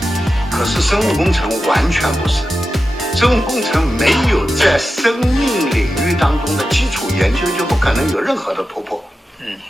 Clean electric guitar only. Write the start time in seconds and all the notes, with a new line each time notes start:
0.02 muted clean electric guitar stroke
0.27 F4 G4 A#4
0.51 muted clean electric guitar stroke
0.64 muted clean electric guitar stroke
1.01 F4 G4 A#4
1.25 D#4 F4 A4
1.63 D#4 F4 A4
2.00 muted clean electric guitar stroke
2.25 D#4 F4 A4
2.50 muted clean electric guitar stroke
2.62 muted clean electric guitar stroke
2.99 D#4 F4 A4
3.24 D#4 F4 C5
3.62 D#4 F4 A4
3.98 muted clean electric guitar stroke
4.23 D#4 F4 A4
4.48 muted clean electric guitar stroke
4.61 muted clean electric guitar stroke
5.22 muted clean electric guitar stroke
5.35 D4 F4 G4 A#4
6.21 D4 F4 G4 A#4
6.59 D4 F4 G4 A#4
7.09 muted clean electric guitar stroke
7.21 muted clean electric guitar stroke
7.34 D4 F4 G4 C5